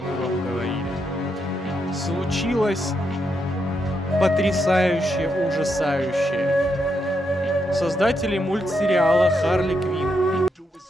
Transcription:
Already playing: F#2 C#3 F#4
4.11 D#5
4.99 D#5
5.10 C#5
6.12 C#5
7.51 F#2 C#3
8.60 F#4
8.71 D#5
9.45 F#4

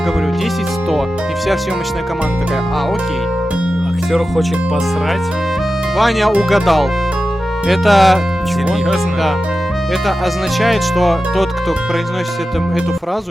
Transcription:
Already playing: F2 F4 G#4
0.14 F2
0.41 G4 C5
0.67 C4 G#4
1.18 D#4 C5
1.43 C2
1.70 F4 A#4
2.21 A#1 C4
2.47 F4 G#4
2.75 A#4
2.99 C5
3.50 F2 A#4
4.02 F4
4.28 F2
4.54 C5
4.80 C4 G#4
5.06 A#4
5.31 D#4 C5
5.57 C2 D#5
5.83 F4
6.09 D#5
6.34 A#1 C4 C5
6.60 F4 A#4
6.87 C5
7.12 G#4 C#5
7.38 A#4
7.63 F2 A#4
7.90 C5
8.15 F4
8.41 F2
8.67 C5
8.93 C4 G#4
9.20 A#4
9.44 D#4 C5
9.69 C2 D#5
9.95 F4
10.23 D#5
10.47 A#1 C4 C5
10.73 F4 C5
11.00 C#5
11.25 A#4 C#5
11.52 C5
11.75 A#2 A#4
12.03 C5
12.28 F4
12.53 F2
12.79 C5

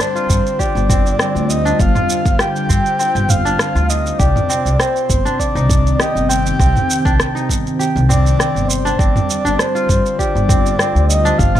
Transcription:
Already playing: D3 G3 C4 D4 D5 G5
0.00 C5, shaker
0.06 F4
0.15 F4, shaker
0.30 G2, kick, shaker
0.46 shaker
0.59 G4 D5, kick, shaker
0.70 C5
0.75 G1, shaker
0.89 C4, kick, mid tom, shaker
1.06 shaker
1.19 C4, cross-stick, shaker
1.35 D2, shaker
1.49 D#5, shaker
1.65 D4, shaker
1.79 G1 F5, kick, shaker
1.95 F4, mid tom, shaker
2.10 shaker
2.25 G1, kick, shaker
2.39 G4 G5, cross-stick, shaker
2.56 shaker
2.69 G2 C4, kick, shaker
2.86 shaker
2.99 C4, shaker
3.15 G1, shaker
3.29 F5, mid tom, shaker
3.45 D4, shaker
3.59 cross-stick, shaker
3.75 D2 F4, shaker
3.90 D#5, shaker
4.06 shaker
4.19 C2 C3 G4 D5, kick, shaker
4.36 mid tom, shaker
4.49 C4, shaker
4.62 C2 C4
4.66 shaker
4.79 C4 C5, cross-stick, shaker
4.96 shaker
5.10 G1, kick, shaker
5.22 D#3 D4
5.26 shaker
5.39 D5, kick, shaker
5.55 C2 D#4, shaker
5.70 kick, mid tom, shaker
5.87 shaker
6.00 G4 D#5, cross-stick, shaker
6.15 G1, shaker
6.29 C4 G5, shaker
6.46 shaker
6.59 C2 C4, kick, shaker
6.76 mid tom, shaker
6.90 shaker
7.05 C2 D4, kick, shaker
7.20 cross-stick, shaker
7.35 D#4, shaker
7.49 G1, kick, shaker
7.67 shaker
7.79 G4, shaker
7.96 C2, shaker
8.09 C4 D5, mid tom, shaker
8.27 shaker
8.39 C4, cross-stick, shaker
8.55 G1, shaker
8.68 C5, shaker
8.85 D4, shaker
8.98 G1 G3 C4 D5, kick, shaker
9.16 mid tom, shaker
9.22 D3
9.30 shaker
9.45 G1 D4, shaker
9.51 C5
9.58 F4 C5, cross-stick, shaker
9.75 F4, shaker
9.89 G2, kick, shaker
10.06 shaker
10.19 G4 D5, kick, shaker
10.35 G1, shaker
10.49 C4, kick, mid tom, shaker
10.58 G5
10.66 shaker
10.79 C4, cross-stick, shaker
10.95 D2, shaker
11.09 D#5, shaker
11.25 D4, shaker
11.38 G1 F5, kick, shaker
11.55 F4, mid tom, shaker

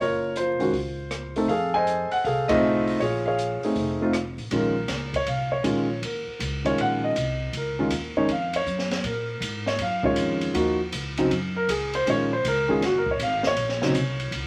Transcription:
Already playing: F#1
0.00 F4 A#4 C#5
0.36 F4 C5, closed hi-hat
0.59 F1 D#3 G#3 C#4 F#4, open hi-hat
0.73 C#2, kick, open hi-hat
1.11 cross-stick, closed hi-hat
1.36 A3 C4 D#4 A4, open hi-hat
1.48 F2 G#4 A4 F5, kick, open hi-hat
1.74 C5 D#5 G#5
1.87 closed hi-hat
2.11 F#5, muted upright bass stroke, open hi-hat
2.24 C2 G#4 A4 F5, kick, open hi-hat
2.48 A3 C4 D#4 F4 G#4 A4 D#5, kick, ride
2.88 open hi-hat
3.00 A#1 F4 G#4 C#5, kick, open hi-hat
3.26 G#4 C#5 F5
3.38 closed hi-hat
3.62 A3 C4 D#4 G#4, muted upright bass stroke, open hi-hat
3.75 F1, kick, open hi-hat
4.01 A3 C4 D#4 F4
4.13 cross-stick, closed hi-hat
4.38 A1, open hi-hat
4.51 A#1 D#3 G#3 C#4 F4, kick, ride
4.56 A#4
4.88 C#2, kick, snare, hi-hat pedal, ride
5.13 C#5, kick, ride
5.26 C2 F5, kick, ride
5.52 C#5
5.63 A#1 D#3 G#3 C#4 F4, kick, hi-hat pedal, ride
6.02 D#2 A#4, kick, ride
6.27 muted upright bass stroke
6.39 C#2, kick, hi-hat pedal, ride
6.65 D#3 G#3 C#4 F4 C#5, ride
6.78 A#1 F#5, kick, ride
7.04 D#5
7.15 C2, kick, hi-hat pedal, ride
7.53 C#2, kick, ride
7.57 A#4
7.79 D#3 G#3 C#4 F4
7.90 D#2, kick, hi-hat pedal, ride
8.17 D#3 G#3 C#4 D#4 C#5
8.28 F2 F5, kick, ride
8.53 C#5, ride
8.66 F#2, kick, hi-hat pedal
8.79 snare
8.91 snare, ride
9.03 A#2 A#4, kick, ride
9.40 G#2, kick, hi-hat pedal, ride
9.66 C#5, snare
9.78 F#2 F5, kick, ride
10.03 D#3 G#3 C#4 F4 C#5, kick
10.16 F2, kick, hi-hat pedal, ride
10.41 ride
10.53 D#2 F3 A#3 D#4 F#4, kick, ride
10.92 C#2, kick, hi-hat pedal, ride
11.17 C#3 F#3 C4 D#4, ride
11.30 F#2, kick, ride
11.56 A#4
11.68 C#2 G#4, kick, hi-hat pedal, ride
11.93 C5, ride
12.06 A#1 D#3 G#3 C#4 F4 C#5, kick, ride
12.33 C5
12.44 C#2 A#4, kick, hi-hat pedal, ride
12.68 D#3 G#3 C#4 F4 G#4
12.81 F#1 F#4, kick, snare, ride
12.98 A#4
13.06 kick
13.11 C#5
13.19 G#1 F5, kick, hi-hat pedal, ride
13.43 C#5, snare
13.56 A#1, kick, ride
13.69 snare
13.82 C#3 F#3 C4 D#4, snare
13.94 C2, kick, hi-hat pedal, ride
14.20 ride
14.31 C#2, kick, ride

